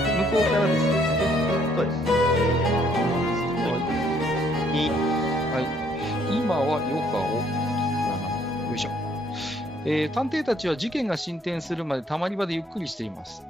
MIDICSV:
0, 0, Header, 1, 8, 480
1, 0, Start_track
1, 0, Key_signature, 5, "minor"
1, 0, Tempo, 574713
1, 289, Time_signature, 6, 3, 24, 8
1, 2212, Tempo, 614754
1, 3172, Tempo, 659341
1, 3652, Tempo, 726392
1, 4612, Tempo, 768246
1, 8176, End_track
2, 0, Start_track
2, 0, Title_t, "Violin section"
2, 0, Program_c, 0, 48
2, 47, Note_on_c, 0, 88, 121
2, 114, Note_off_c, 0, 88, 0
2, 286, Note_on_c, 0, 87, 116
2, 404, Note_off_c, 0, 87, 0
2, 416, Note_on_c, 0, 83, 114
2, 528, Note_on_c, 0, 85, 127
2, 531, Note_off_c, 0, 83, 0
2, 759, Note_on_c, 0, 88, 127
2, 766, Note_off_c, 0, 85, 0
2, 1000, Note_off_c, 0, 88, 0
2, 1000, Note_on_c, 0, 87, 115
2, 1237, Note_on_c, 0, 85, 96
2, 1239, Note_off_c, 0, 87, 0
2, 1304, Note_off_c, 0, 85, 0
2, 1723, Note_on_c, 0, 83, 114
2, 1790, Note_off_c, 0, 83, 0
2, 1972, Note_on_c, 0, 82, 117
2, 2210, Note_off_c, 0, 82, 0
2, 2212, Note_on_c, 0, 80, 121
2, 2431, Note_on_c, 0, 79, 125
2, 2446, Note_off_c, 0, 80, 0
2, 2556, Note_off_c, 0, 79, 0
2, 2556, Note_on_c, 0, 77, 117
2, 2914, Note_off_c, 0, 77, 0
2, 2927, Note_on_c, 0, 80, 109
2, 3168, Note_off_c, 0, 80, 0
2, 3172, Note_on_c, 0, 79, 103
2, 3403, Note_off_c, 0, 79, 0
2, 3404, Note_on_c, 0, 82, 111
2, 3524, Note_on_c, 0, 79, 108
2, 3527, Note_off_c, 0, 82, 0
2, 3644, Note_on_c, 0, 80, 117
2, 3649, Note_off_c, 0, 79, 0
2, 3872, Note_off_c, 0, 80, 0
2, 3881, Note_on_c, 0, 79, 112
2, 4598, Note_off_c, 0, 79, 0
2, 4612, Note_on_c, 0, 80, 99
2, 7218, Note_off_c, 0, 80, 0
2, 8176, End_track
3, 0, Start_track
3, 0, Title_t, "Violin"
3, 0, Program_c, 1, 40
3, 42, Note_on_c, 1, 76, 110
3, 284, Note_off_c, 1, 76, 0
3, 290, Note_on_c, 1, 75, 124
3, 401, Note_on_c, 1, 71, 106
3, 414, Note_off_c, 1, 75, 0
3, 521, Note_on_c, 1, 73, 118
3, 533, Note_off_c, 1, 71, 0
3, 765, Note_on_c, 1, 76, 117
3, 777, Note_off_c, 1, 73, 0
3, 987, Note_off_c, 1, 76, 0
3, 992, Note_on_c, 1, 75, 96
3, 1223, Note_off_c, 1, 75, 0
3, 1228, Note_on_c, 1, 73, 95
3, 1295, Note_off_c, 1, 73, 0
3, 1721, Note_on_c, 1, 71, 125
3, 1948, Note_off_c, 1, 71, 0
3, 1965, Note_on_c, 1, 70, 122
3, 2032, Note_off_c, 1, 70, 0
3, 2212, Note_on_c, 1, 68, 111
3, 2274, Note_off_c, 1, 68, 0
3, 2443, Note_on_c, 1, 67, 108
3, 2491, Note_off_c, 1, 67, 0
3, 2571, Note_on_c, 1, 65, 96
3, 2921, Note_off_c, 1, 65, 0
3, 2928, Note_on_c, 1, 68, 96
3, 2991, Note_off_c, 1, 68, 0
3, 3175, Note_on_c, 1, 67, 101
3, 3404, Note_off_c, 1, 67, 0
3, 3408, Note_on_c, 1, 70, 114
3, 3526, Note_off_c, 1, 70, 0
3, 3531, Note_on_c, 1, 67, 89
3, 3646, Note_off_c, 1, 67, 0
3, 3650, Note_on_c, 1, 68, 99
3, 3703, Note_off_c, 1, 68, 0
3, 3881, Note_on_c, 1, 67, 105
3, 4598, Note_off_c, 1, 67, 0
3, 4614, Note_on_c, 1, 80, 92
3, 7220, Note_off_c, 1, 80, 0
3, 8176, End_track
4, 0, Start_track
4, 0, Title_t, "Violin section"
4, 0, Program_c, 2, 48
4, 43, Note_on_c, 2, 76, 102
4, 110, Note_off_c, 2, 76, 0
4, 275, Note_on_c, 2, 75, 127
4, 398, Note_off_c, 2, 75, 0
4, 402, Note_on_c, 2, 71, 109
4, 515, Note_on_c, 2, 73, 115
4, 524, Note_off_c, 2, 71, 0
4, 754, Note_off_c, 2, 73, 0
4, 760, Note_on_c, 2, 76, 110
4, 996, Note_off_c, 2, 76, 0
4, 1002, Note_on_c, 2, 75, 106
4, 1237, Note_on_c, 2, 73, 105
4, 1241, Note_off_c, 2, 75, 0
4, 1473, Note_off_c, 2, 73, 0
4, 1718, Note_on_c, 2, 71, 119
4, 1946, Note_off_c, 2, 71, 0
4, 1958, Note_on_c, 2, 70, 113
4, 2202, Note_on_c, 2, 68, 98
4, 2208, Note_off_c, 2, 70, 0
4, 2436, Note_off_c, 2, 68, 0
4, 2436, Note_on_c, 2, 67, 108
4, 2555, Note_on_c, 2, 65, 95
4, 2559, Note_off_c, 2, 67, 0
4, 2919, Note_on_c, 2, 68, 97
4, 2920, Note_off_c, 2, 65, 0
4, 3163, Note_on_c, 2, 67, 111
4, 3164, Note_off_c, 2, 68, 0
4, 3399, Note_on_c, 2, 70, 106
4, 3404, Note_off_c, 2, 67, 0
4, 3449, Note_off_c, 2, 70, 0
4, 3525, Note_on_c, 2, 67, 86
4, 3575, Note_off_c, 2, 67, 0
4, 3649, Note_on_c, 2, 68, 94
4, 3874, Note_off_c, 2, 68, 0
4, 3874, Note_on_c, 2, 67, 102
4, 4606, Note_on_c, 2, 68, 97
4, 4609, Note_off_c, 2, 67, 0
4, 7212, Note_off_c, 2, 68, 0
4, 8176, End_track
5, 0, Start_track
5, 0, Title_t, "Harpsichord"
5, 0, Program_c, 3, 6
5, 0, Note_on_c, 3, 49, 74
5, 0, Note_on_c, 3, 61, 61
5, 0, Note_on_c, 3, 64, 56
5, 0, Note_on_c, 3, 68, 64
5, 185, Note_off_c, 3, 49, 0
5, 256, Note_off_c, 3, 61, 0
5, 260, Note_off_c, 3, 64, 0
5, 262, Note_off_c, 3, 68, 0
5, 286, Note_on_c, 3, 39, 82
5, 897, Note_off_c, 3, 39, 0
5, 1001, Note_on_c, 3, 58, 69
5, 1004, Note_on_c, 3, 39, 84
5, 1006, Note_on_c, 3, 63, 67
5, 1010, Note_on_c, 3, 67, 76
5, 1518, Note_off_c, 3, 58, 0
5, 1522, Note_off_c, 3, 63, 0
5, 1524, Note_off_c, 3, 67, 0
5, 1615, Note_off_c, 3, 39, 0
5, 1712, Note_on_c, 3, 40, 80
5, 1715, Note_on_c, 3, 56, 64
5, 1721, Note_on_c, 3, 59, 61
5, 1722, Note_on_c, 3, 68, 62
5, 2340, Note_off_c, 3, 40, 0
5, 2412, Note_off_c, 3, 56, 0
5, 2414, Note_off_c, 3, 59, 0
5, 2415, Note_off_c, 3, 68, 0
5, 2441, Note_on_c, 3, 41, 71
5, 2441, Note_on_c, 3, 58, 59
5, 2444, Note_on_c, 3, 62, 60
5, 2450, Note_on_c, 3, 68, 61
5, 3063, Note_off_c, 3, 41, 0
5, 3139, Note_off_c, 3, 58, 0
5, 3140, Note_off_c, 3, 62, 0
5, 3143, Note_off_c, 3, 68, 0
5, 3166, Note_on_c, 3, 39, 83
5, 3782, Note_off_c, 3, 39, 0
5, 3876, Note_on_c, 3, 58, 56
5, 3877, Note_on_c, 3, 39, 65
5, 3879, Note_on_c, 3, 61, 57
5, 3883, Note_on_c, 3, 63, 64
5, 4404, Note_off_c, 3, 58, 0
5, 4406, Note_off_c, 3, 61, 0
5, 4409, Note_off_c, 3, 63, 0
5, 4508, Note_off_c, 3, 39, 0
5, 4613, Note_on_c, 3, 44, 78
5, 4654, Note_on_c, 3, 56, 69
5, 4700, Note_on_c, 3, 59, 72
5, 4745, Note_on_c, 3, 63, 70
5, 4787, Note_on_c, 3, 71, 68
5, 7219, Note_off_c, 3, 44, 0
5, 7261, Note_off_c, 3, 56, 0
5, 7306, Note_off_c, 3, 59, 0
5, 7351, Note_off_c, 3, 63, 0
5, 7393, Note_off_c, 3, 71, 0
5, 8176, End_track
6, 0, Start_track
6, 0, Title_t, "Viola section"
6, 0, Program_c, 4, 48
6, 56, Note_on_c, 4, 56, 72
6, 123, Note_off_c, 4, 56, 0
6, 293, Note_on_c, 4, 55, 83
6, 360, Note_off_c, 4, 55, 0
6, 524, Note_on_c, 4, 55, 80
6, 591, Note_off_c, 4, 55, 0
6, 767, Note_on_c, 4, 55, 83
6, 834, Note_off_c, 4, 55, 0
6, 1000, Note_on_c, 4, 55, 82
6, 1067, Note_off_c, 4, 55, 0
6, 1238, Note_on_c, 4, 55, 89
6, 1305, Note_off_c, 4, 55, 0
6, 1476, Note_on_c, 4, 55, 76
6, 1543, Note_off_c, 4, 55, 0
6, 1722, Note_on_c, 4, 56, 89
6, 1789, Note_off_c, 4, 56, 0
6, 1971, Note_on_c, 4, 56, 74
6, 2038, Note_off_c, 4, 56, 0
6, 2215, Note_on_c, 4, 56, 82
6, 2278, Note_off_c, 4, 56, 0
6, 2449, Note_on_c, 4, 58, 86
6, 2511, Note_off_c, 4, 58, 0
6, 2684, Note_on_c, 4, 58, 77
6, 2747, Note_off_c, 4, 58, 0
6, 2930, Note_on_c, 4, 58, 82
6, 2992, Note_off_c, 4, 58, 0
6, 3175, Note_on_c, 4, 61, 85
6, 3233, Note_off_c, 4, 61, 0
6, 3410, Note_on_c, 4, 61, 66
6, 3468, Note_off_c, 4, 61, 0
6, 3651, Note_on_c, 4, 61, 72
6, 3704, Note_off_c, 4, 61, 0
6, 3879, Note_on_c, 4, 61, 72
6, 3932, Note_off_c, 4, 61, 0
6, 4114, Note_on_c, 4, 61, 71
6, 4167, Note_off_c, 4, 61, 0
6, 4355, Note_on_c, 4, 61, 66
6, 4408, Note_off_c, 4, 61, 0
6, 4610, Note_on_c, 4, 59, 80
6, 7216, Note_off_c, 4, 59, 0
6, 8176, End_track
7, 0, Start_track
7, 0, Title_t, "Cello section"
7, 0, Program_c, 5, 48
7, 0, Note_on_c, 5, 49, 105
7, 205, Note_off_c, 5, 49, 0
7, 286, Note_on_c, 5, 39, 108
7, 917, Note_off_c, 5, 39, 0
7, 1003, Note_on_c, 5, 39, 105
7, 1636, Note_off_c, 5, 39, 0
7, 1723, Note_on_c, 5, 40, 105
7, 2364, Note_off_c, 5, 40, 0
7, 2441, Note_on_c, 5, 41, 100
7, 3082, Note_off_c, 5, 41, 0
7, 3167, Note_on_c, 5, 39, 107
7, 3797, Note_off_c, 5, 39, 0
7, 3874, Note_on_c, 5, 39, 98
7, 4519, Note_off_c, 5, 39, 0
7, 4608, Note_on_c, 5, 44, 90
7, 7215, Note_off_c, 5, 44, 0
7, 8176, End_track
8, 0, Start_track
8, 0, Title_t, "Double bass section"
8, 0, Program_c, 6, 48
8, 0, Note_on_c, 6, 37, 99
8, 207, Note_off_c, 6, 37, 0
8, 290, Note_on_c, 6, 39, 117
8, 920, Note_off_c, 6, 39, 0
8, 1008, Note_on_c, 6, 39, 95
8, 1638, Note_off_c, 6, 39, 0
8, 1720, Note_on_c, 6, 28, 112
8, 2362, Note_off_c, 6, 28, 0
8, 2451, Note_on_c, 6, 29, 90
8, 3087, Note_off_c, 6, 29, 0
8, 3174, Note_on_c, 6, 39, 103
8, 3800, Note_off_c, 6, 39, 0
8, 3879, Note_on_c, 6, 39, 86
8, 4522, Note_off_c, 6, 39, 0
8, 4614, Note_on_c, 6, 32, 92
8, 7221, Note_off_c, 6, 32, 0
8, 8176, End_track
0, 0, End_of_file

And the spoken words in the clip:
向こうからですよね。そうです。じゃあ行きまーす。ははいい。。に、はい。今は余暇を、これはなんだ？よいしょ。えー探偵たちは事件が進展するまでたまり場でゆっくりしています。